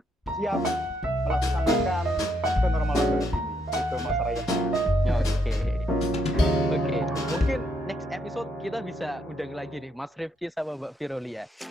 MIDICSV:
0, 0, Header, 1, 5, 480
1, 0, Start_track
1, 0, Key_signature, -6, "minor"
1, 0, Tempo, 383142
1, 336, Time_signature, 4, 2, 24, 8
1, 13993, End_track
2, 0, Start_track
2, 0, Title_t, "Upright piano"
2, 0, Program_c, 0, 0
2, 344, Note_on_c, 0, 82, 80
2, 654, Note_on_c, 0, 54, 53
2, 663, Note_on_c, 0, 58, 46
2, 663, Note_on_c, 0, 61, 54
2, 673, Note_on_c, 0, 65, 57
2, 787, Note_off_c, 0, 82, 0
2, 799, Note_off_c, 0, 54, 0
2, 804, Note_off_c, 0, 58, 0
2, 804, Note_off_c, 0, 61, 0
2, 809, Note_off_c, 0, 65, 0
2, 812, Note_on_c, 0, 78, 81
2, 1260, Note_off_c, 0, 78, 0
2, 1303, Note_on_c, 0, 76, 82
2, 1595, Note_off_c, 0, 76, 0
2, 1630, Note_on_c, 0, 78, 83
2, 1982, Note_on_c, 0, 76, 63
2, 1996, Note_off_c, 0, 78, 0
2, 2082, Note_on_c, 0, 77, 76
2, 2087, Note_on_c, 0, 56, 60
2, 2091, Note_on_c, 0, 59, 51
2, 2095, Note_off_c, 0, 76, 0
2, 2100, Note_on_c, 0, 70, 66
2, 2102, Note_on_c, 0, 63, 54
2, 2235, Note_off_c, 0, 56, 0
2, 2237, Note_off_c, 0, 59, 0
2, 2242, Note_off_c, 0, 70, 0
2, 2243, Note_off_c, 0, 63, 0
2, 2573, Note_on_c, 0, 75, 78
2, 2581, Note_off_c, 0, 77, 0
2, 3052, Note_on_c, 0, 78, 90
2, 3066, Note_off_c, 0, 75, 0
2, 3691, Note_on_c, 0, 56, 66
2, 3705, Note_on_c, 0, 61, 63
2, 3705, Note_on_c, 0, 62, 61
2, 3709, Note_on_c, 0, 66, 77
2, 3960, Note_off_c, 0, 78, 0
2, 3977, Note_off_c, 0, 56, 0
2, 3984, Note_off_c, 0, 61, 0
2, 3984, Note_off_c, 0, 62, 0
2, 3987, Note_off_c, 0, 66, 0
2, 4173, Note_on_c, 0, 82, 80
2, 4563, Note_off_c, 0, 82, 0
2, 4604, Note_on_c, 0, 77, 51
2, 4656, Note_off_c, 0, 77, 0
2, 4677, Note_on_c, 0, 78, 79
2, 5126, Note_on_c, 0, 77, 76
2, 5157, Note_off_c, 0, 78, 0
2, 5573, Note_off_c, 0, 77, 0
2, 5613, Note_on_c, 0, 54, 64
2, 5615, Note_on_c, 0, 58, 56
2, 5620, Note_on_c, 0, 61, 54
2, 5623, Note_on_c, 0, 65, 67
2, 5897, Note_off_c, 0, 54, 0
2, 5897, Note_off_c, 0, 58, 0
2, 5900, Note_off_c, 0, 61, 0
2, 5902, Note_off_c, 0, 65, 0
2, 5924, Note_on_c, 0, 75, 90
2, 7368, Note_on_c, 0, 54, 58
2, 7376, Note_on_c, 0, 58, 55
2, 7386, Note_on_c, 0, 61, 57
2, 7386, Note_on_c, 0, 65, 62
2, 7475, Note_off_c, 0, 75, 0
2, 7944, Note_on_c, 0, 39, 67
2, 7975, Note_off_c, 0, 54, 0
2, 7979, Note_off_c, 0, 58, 0
2, 7984, Note_off_c, 0, 61, 0
2, 7984, Note_off_c, 0, 65, 0
2, 7992, Note_on_c, 0, 49, 58
2, 8006, Note_on_c, 0, 75, 64
2, 8040, Note_on_c, 0, 54, 62
2, 8092, Note_on_c, 0, 65, 74
2, 8480, Note_on_c, 0, 68, 39
2, 8577, Note_on_c, 0, 73, 41
2, 8684, Note_on_c, 0, 77, 38
2, 8795, Note_on_c, 0, 80, 37
2, 8916, Note_on_c, 0, 85, 34
2, 9059, Note_on_c, 0, 89, 34
2, 9200, Note_on_c, 0, 92, 31
2, 12121, Note_off_c, 0, 39, 0
2, 12133, Note_off_c, 0, 75, 0
2, 12169, Note_off_c, 0, 49, 0
2, 12217, Note_off_c, 0, 54, 0
2, 12269, Note_off_c, 0, 65, 0
2, 12607, Note_off_c, 0, 68, 0
2, 12704, Note_off_c, 0, 73, 0
2, 12810, Note_off_c, 0, 77, 0
2, 12921, Note_off_c, 0, 80, 0
2, 13042, Note_off_c, 0, 85, 0
2, 13186, Note_off_c, 0, 89, 0
2, 13327, Note_off_c, 0, 92, 0
2, 13993, End_track
3, 0, Start_track
3, 0, Title_t, "Upright bass"
3, 0, Program_c, 1, 32
3, 326, Note_on_c, 1, 39, 68
3, 1079, Note_off_c, 1, 39, 0
3, 1287, Note_on_c, 1, 36, 82
3, 2039, Note_off_c, 1, 36, 0
3, 2082, Note_on_c, 1, 48, 62
3, 2237, Note_off_c, 1, 48, 0
3, 2246, Note_on_c, 1, 41, 74
3, 2695, Note_off_c, 1, 41, 0
3, 2716, Note_on_c, 1, 41, 66
3, 3170, Note_off_c, 1, 41, 0
3, 3209, Note_on_c, 1, 34, 88
3, 4121, Note_off_c, 1, 34, 0
3, 4166, Note_on_c, 1, 39, 82
3, 5078, Note_off_c, 1, 39, 0
3, 5133, Note_on_c, 1, 34, 78
3, 6042, Note_off_c, 1, 34, 0
3, 6086, Note_on_c, 1, 30, 76
3, 6998, Note_off_c, 1, 30, 0
3, 7044, Note_on_c, 1, 34, 71
3, 7957, Note_off_c, 1, 34, 0
3, 8000, Note_on_c, 1, 39, 81
3, 12126, Note_off_c, 1, 39, 0
3, 13993, End_track
4, 0, Start_track
4, 0, Title_t, "Muted upright bass strokes"
4, 1129, Note_on_c, 9, 29, 33
4, 1254, Note_off_c, 9, 29, 0
4, 13993, End_track
5, 0, Start_track
5, 0, Title_t, "Drums"
5, 335, Note_on_c, 9, 36, 34
5, 341, Note_on_c, 9, 25, 44
5, 460, Note_off_c, 9, 36, 0
5, 808, Note_on_c, 9, 44, 53
5, 814, Note_on_c, 9, 38, 52
5, 933, Note_off_c, 9, 44, 0
5, 939, Note_off_c, 9, 38, 0
5, 1287, Note_off_c, 9, 25, 0
5, 1287, Note_on_c, 9, 25, 43
5, 1293, Note_on_c, 9, 36, 27
5, 1419, Note_off_c, 9, 36, 0
5, 1769, Note_on_c, 9, 44, 53
5, 1775, Note_on_c, 9, 38, 52
5, 1894, Note_off_c, 9, 44, 0
5, 1901, Note_off_c, 9, 38, 0
5, 2084, Note_on_c, 9, 51, 61
5, 2090, Note_on_c, 9, 38, 69
5, 2209, Note_off_c, 9, 51, 0
5, 2215, Note_off_c, 9, 38, 0
5, 2265, Note_off_c, 9, 25, 0
5, 2265, Note_on_c, 9, 25, 42
5, 2733, Note_on_c, 9, 44, 56
5, 2739, Note_on_c, 9, 38, 53
5, 2858, Note_off_c, 9, 44, 0
5, 2865, Note_off_c, 9, 38, 0
5, 3057, Note_on_c, 9, 38, 31
5, 3182, Note_off_c, 9, 38, 0
5, 3216, Note_on_c, 9, 36, 28
5, 3225, Note_off_c, 9, 25, 0
5, 3225, Note_on_c, 9, 25, 38
5, 3341, Note_off_c, 9, 36, 0
5, 3690, Note_on_c, 9, 44, 55
5, 3697, Note_on_c, 9, 38, 56
5, 3816, Note_off_c, 9, 44, 0
5, 3822, Note_off_c, 9, 38, 0
5, 4011, Note_on_c, 9, 38, 36
5, 4136, Note_off_c, 9, 38, 0
5, 4173, Note_on_c, 9, 36, 31
5, 4179, Note_off_c, 9, 25, 0
5, 4179, Note_on_c, 9, 25, 48
5, 4298, Note_off_c, 9, 36, 0
5, 4655, Note_on_c, 9, 44, 55
5, 4661, Note_on_c, 9, 38, 51
5, 4780, Note_off_c, 9, 44, 0
5, 4787, Note_off_c, 9, 38, 0
5, 4973, Note_on_c, 9, 38, 32
5, 5098, Note_off_c, 9, 38, 0
5, 5130, Note_off_c, 9, 25, 0
5, 5130, Note_on_c, 9, 25, 34
5, 5131, Note_on_c, 9, 36, 31
5, 5256, Note_off_c, 9, 36, 0
5, 5447, Note_on_c, 9, 38, 35
5, 5572, Note_off_c, 9, 38, 0
5, 5603, Note_on_c, 9, 44, 63
5, 5610, Note_on_c, 9, 38, 58
5, 5729, Note_off_c, 9, 44, 0
5, 5735, Note_off_c, 9, 38, 0
5, 5935, Note_on_c, 9, 38, 34
5, 6060, Note_off_c, 9, 38, 0
5, 6092, Note_off_c, 9, 25, 0
5, 6092, Note_on_c, 9, 25, 47
5, 6092, Note_on_c, 9, 36, 34
5, 6218, Note_off_c, 9, 36, 0
5, 6567, Note_on_c, 9, 44, 60
5, 6573, Note_on_c, 9, 38, 52
5, 6692, Note_off_c, 9, 44, 0
5, 6698, Note_off_c, 9, 38, 0
5, 6895, Note_on_c, 9, 38, 32
5, 7020, Note_off_c, 9, 38, 0
5, 7047, Note_on_c, 9, 36, 27
5, 7050, Note_off_c, 9, 25, 0
5, 7050, Note_on_c, 9, 25, 43
5, 7172, Note_off_c, 9, 36, 0
5, 7523, Note_on_c, 9, 44, 48
5, 7529, Note_on_c, 9, 48, 41
5, 7648, Note_off_c, 9, 44, 0
5, 7654, Note_off_c, 9, 48, 0
5, 7687, Note_on_c, 9, 48, 53
5, 7813, Note_off_c, 9, 48, 0
5, 7834, Note_on_c, 9, 48, 71
5, 7960, Note_off_c, 9, 48, 0
5, 7998, Note_on_c, 9, 49, 60
5, 8004, Note_on_c, 9, 36, 55
5, 8123, Note_off_c, 9, 49, 0
5, 8129, Note_off_c, 9, 36, 0
5, 8390, Note_off_c, 9, 25, 0
5, 8959, Note_on_c, 9, 38, 50
5, 9084, Note_off_c, 9, 38, 0
5, 9113, Note_on_c, 9, 38, 57
5, 9238, Note_off_c, 9, 38, 0
5, 9281, Note_on_c, 9, 36, 80
5, 9406, Note_off_c, 9, 36, 0
5, 13993, End_track
0, 0, End_of_file